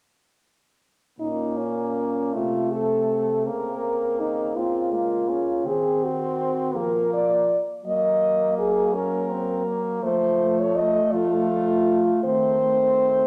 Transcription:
1.19 2.30 A#2 soft
1.19 2.36 A#3 soft
1.19 2.35 C#4 soft
1.19 1.59 D#4 soft
1.57 2.36 C#4 soft
2.34 3.48 C3 soft
2.34 3.48 A3 soft
2.34 4.55 C4 soft
2.34 2.73 F4 soft
2.72 3.45 A4 soft
3.46 5.65 C#3 soft
3.46 4.59 A#3 soft
3.46 4.21 A#4 soft
4.20 4.57 D#4 soft
4.55 4.94 A#3 soft
4.55 4.93 C4 soft
4.55 5.68 F4 soft
4.93 5.30 G#3 soft
4.93 5.30 A#3 soft
5.29 5.65 A#3 soft
5.29 5.67 C#4 soft
5.65 6.77 D#3 soft
5.65 6.76 C4 soft
5.65 6.77 C4 soft
5.65 6.05 G#4 soft
6.03 6.78 F#4 soft
6.74 7.58 F3 soft
6.74 7.57 A#3 soft
6.74 7.58 A#3 soft
6.74 7.12 A#4 medium
7.13 7.59 D5 medium
7.85 10.00 F#3 soft
7.85 8.95 A#3 soft
7.85 8.90 A#3 soft
7.85 8.54 D#5 medium
8.58 8.96 G#4 medium
8.94 10.01 A#3 soft
8.94 9.32 C#4 medium
8.94 10.02 A#4 medium
9.30 9.66 C4 soft
9.67 10.05 A#3 soft
10.03 11.00 F3 soft
10.03 12.23 A3 soft
10.03 10.60 C5 medium
10.41 11.48 A3 soft
10.59 10.78 C#5 medium
10.76 11.13 D#5 medium
11.12 12.11 F3 soft
11.12 12.23 F4 medium
11.51 12.24 A3 soft
12.23 13.23 D#3 soft
12.23 12.61 A3 soft
12.23 13.26 C4 medium
12.23 13.26 C5 medium
12.61 13.26 A3 soft

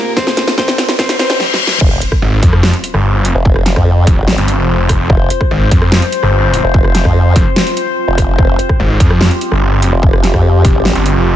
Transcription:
0.00 1.36 F2 medium
0.00 1.36 C3 medium
0.00 0.15 A#3 medium
0.00 1.36 C4 medium
0.00 1.36 F4 medium
0.00 0.15 A#4 medium
0.00 1.36 C5 medium
0.00 riser medium
0.17 0.56 C4 medium
0.17 0.56 C5 loud
0.17 kick loud
0.17 snare medium
0.27 snare medium
0.37 snare medium
0.37 closed hi-hat medium
0.47 snare medium
0.58 0.97 C4 medium
0.58 0.97 C5 loud
0.58 kick loud
0.58 snare loud
0.68 snare medium
0.78 snare loud
0.78 closed hi-hat medium
0.89 snare medium
0.99 1.18 C4 medium
0.99 1.18 C5 loud
0.99 kick loud
0.99 snare loud
0.99 reverse cymbal medium
1.09 snare medium
1.09 closed hi-hat soft
1.19 1.38 C4 medium
1.19 1.38 C5 loud
1.19 snare loud
1.19 closed hi-hat medium
1.30 snare medium
1.40 snare medium
1.54 snare medium
1.67 snare loud
1.81 2.00 F1 loud
1.81 11.36 C4 medium
1.81 11.36 F4 medium
1.81 8.37 C5 medium
1.81 kick loud
1.81 crash loud
1.81 sub drop medium
2.02 closed hi-hat medium
2.12 kick medium
2.12 cross-stick medium
2.22 2.41 G#1 loud
2.43 2.72 F2 loud
2.43 kick loud
2.43 closed hi-hat medium
2.53 cross-stick medium
2.63 snare loud
2.74 closed hi-hat soft
2.84 closed hi-hat medium
2.94 3.33 G1 loud
2.94 cross-stick medium
3.25 closed hi-hat medium
3.35 3.75 F1 loud
3.45 kick loud
3.56 cross-stick medium
3.66 snare medium
3.66 closed hi-hat medium
3.76 4.05 F2 loud
3.76 kick medium
3.76 cross-stick medium
4.07 4.16 F1 loud
4.07 kick loud
4.07 closed hi-hat medium
4.17 4.36 G#1 medium
4.28 snare loud
4.38 4.57 G1 loud
4.38 closed hi-hat soft
4.48 closed hi-hat medium
4.58 5.08 F1 loud
4.89 kick medium
4.89 cross-stick medium
4.89 closed hi-hat medium
5.10 5.29 F1 loud
5.10 kick loud
5.30 closed hi-hat medium
5.41 kick medium
5.41 cross-stick medium
5.51 5.70 G#1 loud
5.71 6.01 F2 loud
5.71 kick loud
5.71 closed hi-hat medium
5.82 cross-stick medium
5.92 snare loud
6.02 closed hi-hat soft
6.12 closed hi-hat medium
6.23 6.62 G1 loud
6.23 cross-stick medium
6.54 closed hi-hat medium
6.64 7.03 F1 loud
6.74 kick loud
6.84 cross-stick medium
6.95 snare medium
6.95 closed hi-hat medium
7.05 7.34 F2 medium
7.05 kick medium
7.05 cross-stick medium
7.36 7.44 F1 loud
7.36 kick loud
7.36 closed hi-hat medium
7.56 snare loud
7.67 closed hi-hat soft
7.77 closed hi-hat medium
8.08 8.37 F1 loud
8.18 kick medium
8.18 cross-stick medium
8.18 closed hi-hat medium
8.39 8.57 F1 loud
8.39 11.36 G4 loud
8.39 kick loud
8.59 closed hi-hat medium
8.69 kick medium
8.69 cross-stick medium
8.80 8.99 G#1 loud
9.00 9.29 F2 loud
9.00 kick loud
9.00 closed hi-hat medium
9.11 cross-stick medium
9.21 snare loud
9.31 closed hi-hat soft
9.41 closed hi-hat medium
9.52 9.91 G1 loud
9.52 cross-stick medium
9.82 closed hi-hat medium
9.93 10.32 F1 loud
10.03 kick loud
10.13 cross-stick medium
10.24 snare medium
10.24 closed hi-hat medium
10.34 10.63 F2 medium
10.34 kick medium
10.34 cross-stick medium
10.65 10.73 F1 loud
10.65 kick loud
10.65 closed hi-hat medium
10.75 10.94 G#1 loud
10.85 snare loud
10.95 11.14 G1 loud
10.95 closed hi-hat soft
11.06 closed hi-hat medium
11.16 11.36 F1 loud

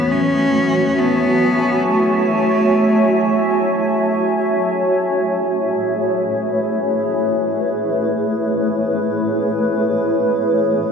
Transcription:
0.00 0.46 E3 medium
0.00 4.70 F#3 medium
0.00 0.12 B3 medium
0.00 4.70 C#4 medium
0.00 5.61 F#4 medium
0.00 0.27 B4 medium
0.00 10.91 C#5 medium
0.00 7.07 E5 medium
0.00 6.09 G#5 medium
0.00 4.61 A5 medium
0.11 1.01 C#4 medium
0.99 1.89 B3 medium
1.90 3.66 A3 medium
4.64 10.91 A3 medium
4.81 10.91 E4 medium
4.90 10.91 G#4 medium
5.39 10.91 B4 medium

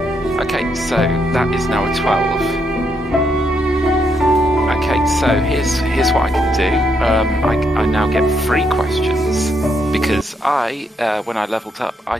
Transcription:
0.00 3.13 E1 medium
0.00 0.91 E2 medium
0.00 0.99 B2 soft
0.00 0.24 E4 soft
0.00 0.24 G4 medium
0.00 0.45 G4 soft
0.00 0.98 C5 medium
0.00 0.92 D5 medium
0.22 0.82 E4 soft
0.22 0.59 F#4 medium
0.58 1.18 B3 soft
0.58 0.96 E4 medium
0.94 3.08 E2 medium
0.94 3.11 G4 medium
0.94 2.01 E5 medium
1.32 1.90 B2 soft
1.69 2.26 E4 soft
2.04 2.62 G4 soft
2.04 3.09 G5 medium
2.40 2.97 E4 soft
2.76 3.12 B3 soft
3.11 5.22 D2 medium
3.11 5.27 D2 medium
3.11 4.21 F#4 medium
3.11 3.80 E5 medium
3.47 4.04 D4 soft
3.83 4.40 E4 soft
3.83 4.18 F#5 medium
4.19 5.27 D4 medium
4.19 4.76 F#4 soft
4.19 4.53 A5 medium
4.53 5.11 E4 soft
4.53 4.89 B5 medium
4.90 5.26 D4 soft
4.90 5.24 A5 medium
5.25 7.42 C2 medium
5.25 7.38 C2 medium
5.25 6.33 E4 medium
5.25 5.95 E5 medium
5.63 6.19 B3 soft
5.98 6.55 E4 soft
5.98 6.31 F#5 medium
6.33 7.44 E4 medium
6.33 6.91 A4 soft
6.33 6.67 G5 medium
6.71 7.28 E4 soft
6.71 7.04 F#5 medium
7.07 7.42 B3 soft
7.07 7.40 E5 medium
7.41 10.21 D2 medium
7.41 9.58 D2 medium
7.41 8.52 F#4 medium
7.41 8.11 D5 medium
7.78 8.36 A3 soft
8.15 8.73 F#4 soft
8.15 8.49 E5 medium
8.51 8.88 F#4 soft
8.51 9.10 A4 soft
8.51 9.58 F#5 medium
8.87 9.27 E4 medium
8.87 9.48 F#4 soft
9.25 9.85 A3 soft
9.25 9.63 D4 soft
9.62 10.21 D2 soft
9.62 10.21 F#4 soft
9.62 10.21 D5 medium
10.00 10.21 A2 soft

